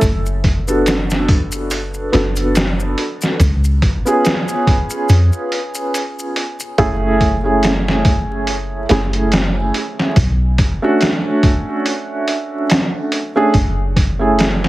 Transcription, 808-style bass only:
0.02 F#1
2.14 F#1
3.40 C#2
3.83 G#1
5.09 F2
6.78 F#1
8.91 F#1
10.17 B1
10.59 F#1
13.54 F#1

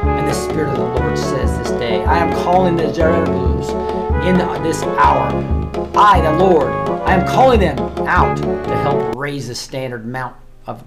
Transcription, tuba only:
0.03 D2
0.51 A1
0.97 D2
1.44 A1
2.08 F#2
2.54 C#2
3.02 F#2
3.48 C#2
4.11 C#2
4.58 G#1
5.05 C#2
5.52 G#1
6.14 C#2
6.62 G#1
7.08 C#2
7.54 G#1
8.18 D2
8.66 A1

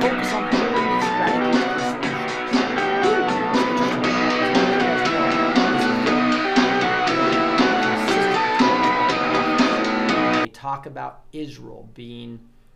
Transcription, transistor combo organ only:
0.74 B4
1.01 A4
1.41 G4
1.55 F#4
2.76 G4
3.02 F#4
3.27 A3
3.54 B3
4.03 D#4
4.42 G4
4.80 F#4
5.06 E4
5.55 F#4
6.07 D#4
6.44 G4
6.82 F#4
7.08 E4
7.61 F#4
8.11 G4
8.35 A4
8.61 B4
9.12 D#4
10.10 D#4

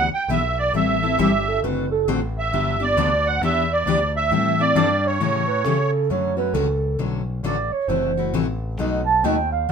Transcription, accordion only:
0.14 G5
0.31 E5
0.59 D5
0.76 E5
2.39 E5
2.82 D5
3.27 F#5
3.44 E5
3.72 D5
4.16 E5
4.60 D5
5.06 C#5

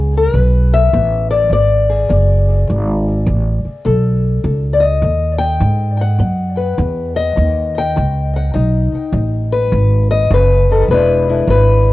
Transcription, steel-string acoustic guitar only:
Already playing: B3 G#4
0.17 A#4
0.35 E3 B4
0.74 E5
0.94 B3
1.31 D5
1.52 E3 D5
1.90 G#4
2.09 B3
2.67 E3
3.26 B3
3.85 B3 A4
4.44 D#4
4.73 D5
4.80 D#5
5.04 F#3
5.38 G5
5.61 D#4
6.01 F#5
6.20 B3
6.57 B4
6.78 D#4
7.16 D#5
7.36 F#3
7.78 G5
7.96 D#4
8.36 F#5
8.54 B2 D#4
9.13 F#3
9.52 B4
9.73 F#3
10.11 D#5
10.31 C#3 B4
10.71 D#3 A4
10.91 E3 G#3 D4 E4 B4
11.29 E4
11.49 G#3 B4

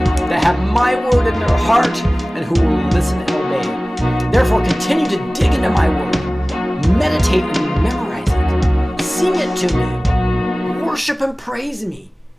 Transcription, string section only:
Already playing: F#3 A#3 C#4 D#4 F#4
0.77 F#3 A#3 C#4 D#4 F#4
1.14 F3 G#3 B3 D#4 F4
2.55 F#3 A#3 C#4 D#4 F#4
3.25 F#3 A#3 C#4 D#4 F#4
4.00 F#3 A#3 B3 D#4 F#4
4.34 F#3 A#3 B3 D#4 F#4
5.41 F#3 A#3 C#4 D#4 F#4
6.49 F#3 A#3 C#4 D#4 F#4
6.86 F3 G#3 B3 D#4 F4
8.27 F#3 A#3 C#4 D#4 F#4
8.97 F#3 A#3 C#4 D#4 F#4
9.72 F#3 A#3 B3 D#4 F#4
10.06 F#3 A#3 B3 D#4 F#4

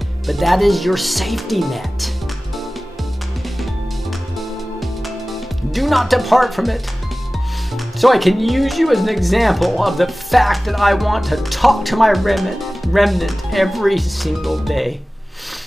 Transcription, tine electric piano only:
0.38 A#3 D4 F4 A4
0.70 A#3 D4 F4 A#4
1.16 A#3 D4 F4 A4
1.62 A#3 D4 F4 A4
2.22 A#3 D4 F4 G4
2.53 A#3 D4 F4 A4
2.99 A#3 D4 F4 A4
3.59 A3 E4 G4
4.05 A3 E4 G4
4.36 A3 E4 A4
4.82 A3 E4 G4
5.28 A3 E4 G4
5.88 A3 E4 G4
6.20 A3 E4 G4
7.71 C4 D4 A4
8.03 C4 D4 A#4
8.49 C4 D4 A4
8.94 C4 D4 A4
9.55 C4 D4 G4
9.86 C4 D4 A4
10.32 C4 D4 A4
10.92 C4 D#4 F4 G4
11.38 C4 D#4 F4 G4
11.69 C4 D#4 F4 G#4
12.15 C4 D#4 F4 G4
12.61 C4 D#4 F4 G4
13.21 C4 D#4 F4 G4
13.52 C4 D#4 F4 G4

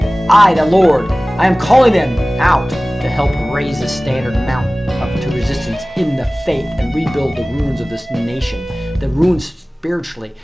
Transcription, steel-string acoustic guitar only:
0.02 A3 E4 A4 C#5
0.28 E4 A4 C#5
0.56 A3 E4 A4 C#5
0.82 E4 A4 C#5
1.09 B3 D#4 F#4 C#5
1.37 F#4 C#5
1.41 D#4
1.65 B3 D#4 F#4 C#5
1.92 D#4 F#4 C#5
2.18 B3 D#4 F#4 C#5
2.46 D#4 F#4 C#5
2.71 B3 D#4 F#4 C#5
2.99 D#4 F#4 C#5
3.26 D3 E3 A3 D4 F#4 D5
3.54 A3 D4 F#4 D5
3.80 A3 D4 F#4 D5
4.07 A3 D4 F#4 D5
4.33 B3 C#4 F#4 C#5
4.62 C#4 F#4 C#5
4.90 B3 C#4 F#4 C#5
5.14 C#4 F#4 C#5

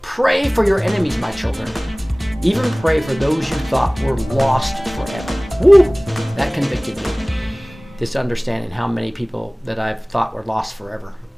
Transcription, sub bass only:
0.44 A1
0.77 A2
1.10 A1
1.32 A1
1.43 A1
1.66 A1
1.76 A1
1.98 A1
2.20 A1
2.53 A2
2.87 A1
3.19 A1
3.41 A1
3.52 A1
3.74 A1
3.97 A1
4.30 A2
4.62 A1
4.85 A1
4.96 A1
5.18 A1
5.29 A1
5.50 A1
5.74 A1
6.06 A2
6.39 A1
6.72 A1
6.95 A1
7.05 A1
7.28 A1

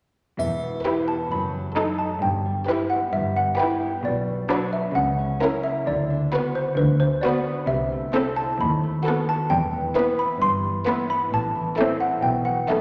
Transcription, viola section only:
0.86 E4
1.77 D#4
2.68 E4
3.60 E4
4.50 D4
5.42 C#4
6.33 B3
7.25 B3
8.15 C4
9.06 B3
9.96 B3
10.87 B3
11.79 C4
12.70 B3

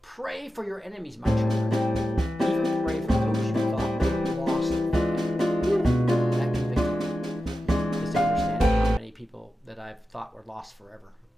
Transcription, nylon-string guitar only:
1.25 A2 G3 C4 E4
1.71 G3 C4 E4
2.18 E3
2.39 G3 C4 E4
3.08 A2 G3 C4 E4
3.54 G3 C4 E4
3.78 G3 C4 E4
4.00 E3 G3 C4 E4
4.46 G3 C4 E4
4.93 E3 G#3 D4 F4
5.39 G#3 D4 F4
5.85 B2
6.08 G#3 D4 F4
6.76 E3 G#3 D4 F4
7.68 E3 G#3 D4 F4
8.14 G#3 D4 F4
8.60 A3 C4 G4 B4

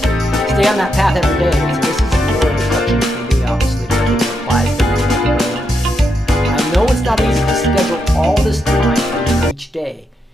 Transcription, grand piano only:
0.02 C4 D#4 G4 A4
0.32 B3 D#4 G4 A4
0.38 C4
1.22 C4 E4 F#4 A4
1.52 C4 E4 F#4 A4
1.82 E4 A4 A5
2.11 F#4 C5 D5
2.27 E4 A4
2.41 A#3 D4 F4 A4
2.70 A#3 D4 F4 C5
3.90 A#3 D4 F4 A4
4.79 B3 D4 F4 G#4
5.09 B3 D4 F4 G#4
6.28 B3 D4 F4 G#4
7.17 A#3 D4 D#4 G4
7.47 A#3 D4 D#4 G4
8.65 A#3 D4 D#4 G4
8.96 C4 F4
9.12 D4 G4
9.41 F4 A#4

